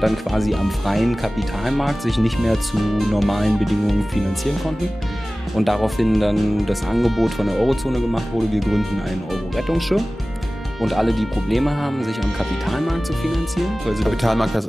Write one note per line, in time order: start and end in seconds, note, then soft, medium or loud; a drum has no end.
0.00 0.16 D#1 loud
0.00 0.27 A#3 medium
0.00 0.27 G4 medium
0.00 0.21 D#5 loud
0.06 0.29 G3 medium
0.06 0.30 A#3 medium
0.06 0.29 D#4 medium
0.06 0.28 G4 medium
0.06 snare loud
0.06 hi-hat pedal medium
0.06 open hi-hat medium
0.29 0.49 D#1 loud
0.29 0.51 A#3 medium
0.29 0.53 C4 medium
0.29 0.51 D#4 medium
0.29 0.51 G4 medium
0.29 0.51 A4 medium
0.29 kick medium
0.29 hi-hat pedal medium
0.29 open hi-hat medium
0.51 0.71 D#2 loud
0.51 0.74 D#3 medium
0.51 0.74 G3 medium
0.51 0.75 A#3 medium
0.51 0.74 D#4 medium
0.51 0.75 D#4 medium
0.51 0.73 G4 medium
0.51 0.73 A#4 medium
0.51 0.74 D#5 loud
0.51 kick medium
0.51 hi-hat pedal medium
0.51 open hi-hat medium
0.74 1.13 G1 medium
0.74 0.96 A#3 soft
0.74 0.98 D4 medium
0.74 0.97 D#4 soft
0.74 0.97 G4 medium
0.74 1.21 A4 medium
0.74 0.97 A#4 medium
0.74 kick medium
0.74 hi-hat pedal medium
0.74 open hi-hat medium
0.96 1.19 G3 medium
0.96 1.20 A#3 medium
0.96 1.19 D#4 medium
0.96 1.20 G4 medium
0.96 1.18 G4 medium
0.96 snare loud
0.96 hi-hat pedal medium
0.96 open hi-hat medium
1.19 1.39 D#1 loud
1.19 1.42 A3 medium
1.19 1.42 A#3 soft
1.19 1.42 D#4 soft
1.19 1.41 F4 medium
1.19 1.42 G4 soft
1.19 1.89 A#4 loud
1.19 hi-hat pedal medium
1.19 open hi-hat medium
1.42 1.96 D1 loud
1.42 1.65 D3 medium
1.42 1.65 F3 medium
1.42 1.65 A#3 medium
1.42 1.65 D4 medium
1.42 1.65 F4 medium
1.42 1.63 A#4 loud
1.42 kick loud
1.42 hi-hat pedal medium
1.42 open hi-hat loud
1.64 2.08 A#3 medium
1.64 1.87 A#3 soft
1.64 1.87 D4 medium
1.64 2.07 G4 medium
1.64 hi-hat pedal medium
1.64 open hi-hat medium
1.87 2.10 F3 medium
1.87 2.10 A#3 medium
1.87 2.09 D4 medium
1.87 2.08 A#4 medium
1.87 2.34 D5 loud
1.87 snare loud
1.87 hi-hat pedal medium
1.87 open hi-hat medium
2.09 2.29 D1 loud
2.09 2.32 A#3 soft
2.09 2.33 C4 medium
2.09 2.32 D4 soft
2.09 2.32 A4 medium
2.09 2.32 A#4 medium
2.09 kick medium
2.09 hi-hat pedal medium
2.09 open hi-hat medium
2.32 2.52 D2 loud
2.32 2.55 D3 medium
2.32 2.55 F3 medium
2.32 2.55 A#3 medium
2.32 2.54 D4 medium
2.32 2.54 A#4 medium
2.32 2.57 C5 loud
2.32 kick medium
2.32 hi-hat pedal medium
2.32 open hi-hat medium
2.55 2.74 D1 medium
2.55 2.76 A#3 soft
2.55 2.78 D4 medium
2.55 2.77 D4 medium
2.55 2.77 A#4 medium
2.55 2.77 D5 medium
2.55 kick medium
2.55 hi-hat pedal medium
2.55 open hi-hat medium
2.77 2.97 D1 loud
2.77 2.99 F3 medium
2.77 3.00 A#3 medium
2.77 2.99 D4 medium
2.77 3.00 G4 medium
2.77 2.98 A#4 medium
2.77 2.98 D5 loud
2.77 snare loud
2.77 hi-hat pedal medium
2.77 open hi-hat medium
2.99 3.19 F1 medium
2.99 3.23 A3 medium
2.99 3.22 A#3 soft
2.99 3.22 D4 medium
2.99 3.21 F4 medium
2.99 3.22 A#4 medium
2.99 3.10 C5 medium
2.99 hi-hat pedal medium
2.99 open hi-hat medium
3.22 3.76 G1 loud
3.22 3.45 G2 medium
3.22 3.45 D3 medium
3.22 3.44 G3 medium
3.22 3.44 A#3 medium
3.22 3.43 D4 loud
3.22 3.45 F4 medium
3.22 3.42 A#4 medium
3.22 3.57 D5 loud
3.22 kick loud
3.22 hi-hat pedal medium
3.22 open hi-hat medium
3.44 3.66 G3 soft
3.44 3.66 A#3 medium
3.44 3.87 A#3 medium
3.44 3.67 D4 medium
3.44 3.87 G4 medium
3.44 3.67 A#4 medium
3.44 hi-hat pedal medium
3.44 open hi-hat medium
3.55 3.88 A#4 medium
3.67 3.90 G3 medium
3.67 3.89 A#3 medium
3.67 3.89 D4 medium
3.67 3.88 A#4 medium
3.67 snare loud
3.67 hi-hat pedal medium
3.67 open hi-hat medium
3.88 4.09 G1 loud
3.88 4.10 G3 soft
3.88 4.11 A#3 soft
3.88 4.12 D4 soft
3.88 4.13 D4 medium
3.88 4.13 A#4 medium
3.88 4.12 A#4 medium
3.88 kick medium
3.88 hi-hat pedal medium
3.88 open hi-hat medium
4.11 4.36 F2 loud
4.11 4.34 F3 medium
4.11 4.34 G3 medium
4.11 4.34 C4 medium
4.11 4.33 F4 medium
4.11 4.35 F4 medium
4.11 4.79 A4 medium
4.11 4.32 A4 medium
4.11 4.35 C5 medium
4.11 kick medium
4.11 hi-hat pedal medium
4.11 open hi-hat medium
4.33 4.73 G1 medium
4.33 4.58 A#3 medium
4.33 4.56 C4 soft
4.33 4.57 F4 soft
4.33 4.57 G4 medium
4.33 4.57 A4 medium
4.33 hi-hat pedal medium
4.33 open hi-hat medium
4.56 4.79 G3 medium
4.56 4.80 C4 medium
4.56 4.78 F4 medium
4.56 4.80 A4 medium
4.56 4.78 A4 medium
4.56 snare loud
4.56 hi-hat pedal medium
4.56 open hi-hat medium
4.79 4.99 A1 loud
4.79 5.02 A3 medium
4.79 5.01 C4 soft
4.79 5.01 F4 medium
4.79 5.02 A4 medium
4.79 hi-hat pedal medium
4.79 open hi-hat medium
5.01 5.31 A#1 loud
5.01 5.24 A#2 medium
5.01 5.24 D3 medium
5.01 5.24 F3 medium
5.01 5.23 A#3 medium
5.01 5.24 A#3 medium
5.01 5.25 F4 medium
5.01 5.22 F4 medium
5.01 5.44 A#4 loud
5.01 kick loud
5.01 crash medium
5.23 5.46 F3 soft
5.23 5.46 A#3 soft
5.23 5.67 A#3 medium
5.23 5.46 F4 soft
5.23 5.67 G4 medium
5.23 closed hi-hat medium
5.36 5.55 C2 loud
5.46 5.69 A#2 medium
5.46 5.69 D3 medium
5.46 5.69 F3 medium
5.46 5.69 A#3 medium
5.46 5.68 F4 medium
5.46 snare medium
5.46 closed hi-hat medium
5.69 5.89 A#1 medium
5.69 5.91 F3 soft
5.69 5.92 A#3 soft
5.69 5.93 C4 medium
5.69 5.92 F4 soft
5.69 5.92 A4 medium
5.69 5.93 D5 medium
5.69 closed hi-hat medium
5.91 6.11 F1 medium
5.91 6.14 D3 medium
5.91 6.15 F3 medium
5.91 6.15 A#3 medium
5.91 6.15 D4 medium
5.91 6.14 F4 medium
5.91 6.14 A#4 medium
5.91 6.37 C5 medium
5.91 kick medium
5.91 closed hi-hat medium
6.15 6.53 F1 medium
6.15 6.38 F3 soft
6.15 6.38 A#3 soft
6.15 6.38 D4 medium
6.15 6.37 F4 soft
6.15 6.36 A#4 medium
6.15 kick medium
6.15 closed hi-hat medium
6.36 6.60 A#2 medium
6.36 6.60 D3 medium
6.36 6.60 F3 medium
6.36 6.60 A#3 medium
6.36 6.59 A#3 medium
6.36 6.58 F4 medium
6.36 6.59 G4 medium
6.36 snare loud
6.36 closed hi-hat medium
6.58 6.79 F1 medium
6.58 6.82 F3 soft
6.58 6.83 A3 soft
6.58 6.82 A#3 soft
6.58 6.81 F4 medium
6.58 6.82 F4 medium
6.58 8.35 A#4 loud
6.58 kick medium
6.58 closed hi-hat medium
6.82 7.01 D#1 loud
6.82 7.05 D#3 medium
6.82 7.05 G3 medium
6.82 7.04 A#3 medium
6.82 7.03 D#4 medium
6.82 7.05 F4 medium
6.82 kick loud
6.82 closed hi-hat medium
7.04 7.91 D#1 loud
7.04 7.27 G3 soft
7.04 7.47 A#3 medium
7.04 7.27 A#3 soft
7.04 7.27 D#4 soft
7.04 7.47 G4 medium
7.04 kick medium
7.04 closed hi-hat medium
7.27 7.50 D#3 medium
7.27 7.50 G3 medium
7.27 7.50 A#3 medium
7.27 7.49 D#4 medium
7.27 snare loud
7.27 closed hi-hat medium
7.50 7.72 G3 soft
7.50 7.73 A#3 soft
7.50 7.72 C4 medium
7.50 7.72 D#4 medium
7.50 7.72 A4 medium
7.50 closed hi-hat medium
7.72 7.95 D#3 medium
7.72 7.95 G3 medium
7.72 7.94 A#3 medium
7.72 7.95 D#4 medium
7.72 7.93 D#4 medium
7.72 7.94 A#4 medium
7.72 kick medium
7.72 closed hi-hat medium
7.94 8.33 D1 medium
7.94 8.16 G3 soft
7.94 8.16 A#3 soft
7.94 8.18 D4 medium
7.94 8.17 D#4 medium
7.94 8.17 A#4 medium
7.94 kick medium
7.94 closed hi-hat medium
8.17 8.40 D#3 medium
8.17 8.40 G3 medium
8.17 8.39 A#3 medium
8.17 8.40 A#3 medium
8.17 8.38 D#4 medium
8.17 8.40 G4 medium
8.17 snare loud
8.17 closed hi-hat medium
8.39 8.59 D#1 loud
8.39 8.62 G3 soft
8.39 8.63 A3 medium
8.39 8.61 A#3 soft
8.39 8.62 D#4 medium
8.39 8.61 F4 medium
8.39 closed hi-hat medium
8.62 8.91 D1 medium
8.62 8.85 D3 medium
8.62 8.85 F3 medium
8.62 8.83 A#3 medium
8.62 8.85 A#3 medium
8.62 8.83 D4 medium
8.62 8.85 F4 medium
8.62 9.04 A#4 loud
8.62 kick loud
8.62 closed hi-hat medium
8.84 9.06 F3 soft
8.84 9.06 A#3 soft
8.84 9.28 A#3 medium
8.84 9.07 D4 medium
8.84 9.27 G4 medium
8.84 closed hi-hat medium
8.96 9.15 D#1 medium
9.06 9.29 D3 medium
9.06 9.30 F3 medium
9.06 9.29 A#3 medium
9.06 9.28 D4 medium
9.06 snare loud
9.06 closed hi-hat medium
9.29 9.49 D1 medium
9.29 9.51 F3 soft
9.29 9.52 A#3 soft
9.29 9.53 C4 medium
9.29 9.52 D4 medium
9.29 9.52 A4 medium
9.29 9.40 D5 loud
9.29 closed hi-hat medium
9.51 9.71 F1 loud
9.51 9.75 D3 medium
9.51 9.75 F3 medium
9.51 9.75 A#3 medium
9.51 9.75 D4 medium
9.51 9.74 D4 medium
9.51 9.74 A#4 medium
9.51 9.94 C5 loud
9.51 kick medium
9.51 closed hi-hat medium
9.75 10.13 F1 medium
9.75 9.97 F3 soft
9.75 9.97 A#3 soft
9.75 9.97 D4 soft
9.75 9.98 D4 medium
9.75 9.97 A#4 medium
9.75 kick medium
9.75 closed hi-hat medium
9.97 10.20 D3 medium
9.97 10.20 F3 medium
9.97 10.20 A#3 medium
9.97 10.19 A#3 medium
9.97 10.18 D4 medium
9.97 10.20 G4 medium
9.97 snare loud
9.97 closed hi-hat medium
10.19 10.39 F1 medium
10.19 10.43 F3 soft
10.19 10.43 A3 medium
10.19 10.42 A#3 soft
10.19 10.42 D4 soft
10.19 10.42 F4 medium
10.19 11.50 A#4 loud
10.19 kick medium
10.19 closed hi-hat medium
10.42 10.61 G1 medium
10.42 10.65 G2 medium
10.42 10.65 D3 medium
10.42 10.65 G3 medium
10.42 10.65 A#3 medium
10.42 10.64 D4 medium
10.42 10.65 F4 medium
10.42 kick loud
10.42 closed hi-hat medium
10.65 11.51 G1 loud
10.65 10.88 G3 soft
10.65 11.08 A#3 medium
10.65 10.88 A#3 medium
10.65 10.87 D4 medium
10.65 11.07 G4 medium
10.65 kick medium
10.65 closed hi-hat medium
10.87 11.10 G2 medium
10.87 11.11 D3 medium
10.87 11.11 G3 medium
10.87 11.10 A#3 medium
10.87 11.10 D4 medium
10.87 snare loud
10.87 closed hi-hat medium
11.10 11.33 G3 soft
11.10 11.33 A#3 soft
11.10 11.33 C4 medium
11.10 11.33 D4 medium
11.10 11.32 A4 medium
11.10 kick medium
11.10 closed hi-hat medium
11.33 11.55 D3 medium
11.33 11.55 G3 medium
11.33 11.55 A#3 medium
11.33 11.55 D4 medium
11.33 11.54 D4 medium
11.33 11.54 A#4 medium
11.33 kick medium
11.33 closed hi-hat medium
11.54 11.74 F1 medium
11.54 11.78 G3 soft
11.54 11.78 A#3 soft
11.54 11.77 D4 medium
11.54 11.78 D4 medium
11.54 12.01 A4 loud
11.54 11.77 A#4 medium
11.54 kick medium
11.54 closed hi-hat medium
11.77 12.00 G2 medium
11.77 12.00 D3 medium
11.77 12.00 G3 medium
11.77 12.00 A#3 medium
11.77 12.00 A#3 loud
11.77 11.99 D4 loud
11.77 12.00 G4 medium
12.00 12.23 G3 soft
12.00 12.22 A3 medium
12.00 12.22 A#3 medium
12.00 12.22 D4 medium
12.00 12.21 F4 medium
12.00 12.70 A#4 loud
12.22 12.76 A#1 loud
12.22 12.45 A#2 medium
12.22 12.45 D3 medium
12.22 12.45 F3 medium
12.22 12.44 A#3 medium
12.22 12.43 D4 medium
12.22 12.45 F4 medium
12.22 kick loud
12.22 crash loud
12.45 12.67 F3 soft
12.45 12.68 A#3 soft
12.45 12.87 A#3 medium
12.45 12.67 D4 medium
12.45 12.87 G4 medium
12.45 hi-hat pedal medium
12.45 open hi-hat medium
12.67 12.90 D3 medium
12.67 12.90 F3 medium
12.67 12.90 A#3 medium
12.67 12.89 D4 medium
12.67 13.13 D5 loud
12.67 snare loud
12.67 hi-hat pedal medium
12.67 open hi-hat medium
12.89 13.09 A#1 medium
12.89 13.12 F3 soft
12.89 13.12 A#3 soft
12.89 13.13 C4 medium
12.89 13.12 D4 medium
12.89 13.12 A4 medium
12.89 kick loud
12.89 hi-hat pedal medium
12.89 open hi-hat medium
13.12 13.31 A#2 loud
13.12 13.35 A#2 medium
13.12 13.35 D3 medium
13.12 13.35 F3 medium
13.12 13.35 A#3 medium
13.12 13.35 D4 medium
13.12 13.34 D4 medium
13.12 13.33 A#4 medium
13.12 13.60 D5 loud
13.12 kick medium
13.12 hi-hat pedal medium
13.12 open hi-hat medium
13.34 13.54 A#1 medium
13.34 13.57 F3 soft
13.34 13.57 A#3 soft
13.34 13.57 D4 medium
13.34 13.58 D4 medium
13.34 13.57 A#4 medium
13.34 kick loud
13.34 hi-hat pedal medium
13.34 open hi-hat medium
13.57 13.76 A#1 loud
13.57 13.80 D3 medium
13.57 13.80 F3 medium
13.57 13.80 A#3 medium
13.57 13.79 D4 medium
13.57 13.80 G4 medium
13.57 14.05 C5 loud
13.57 snare loud
13.57 hi-hat pedal medium
13.57 open hi-hat medium
13.79 13.99 F1 loud
13.79 14.02 F3 soft
13.79 14.03 A3 medium
13.79 14.01 A#3 soft
13.79 14.02 D4 medium
13.79 14.01 F4 medium
13.79 hi-hat pedal medium
13.79 open hi-hat medium
14.02 14.55 D#1 loud
14.02 14.24 D#3 medium
14.02 14.25 G3 medium
14.02 14.24 A#3 medium
14.02 14.23 D#4 medium
14.02 14.25 F4 medium
14.02 14.56 A#4 loud
14.02 kick loud
14.02 hi-hat pedal medium
14.02 open hi-hat loud
14.24 14.45 G3 soft
14.24 14.46 A#3 medium
14.24 14.56 A#3 medium
14.24 14.46 D#4 medium
14.24 14.56 G4 medium
14.24 hi-hat pedal medium
14.24 open hi-hat medium
14.45 14.56 D#3 medium
14.45 14.56 G3 medium
14.45 14.56 A#3 medium
14.45 14.56 D#4 medium
14.45 snare loud
14.45 hi-hat pedal medium
14.45 open hi-hat medium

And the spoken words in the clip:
dann quasi am freien Kapitalmarkt sich nicht mehr zu normalen Bedingungen finanzieren konnten. Und daraufhin dann das Angebot von der Eurozone gemacht wurde, wir gründen einen Euro-Rettungsschirm. Und alle, die Probleme haben, sich am Kapitalmarkt zu finanzieren, weil sie Kapitalmarkt heißt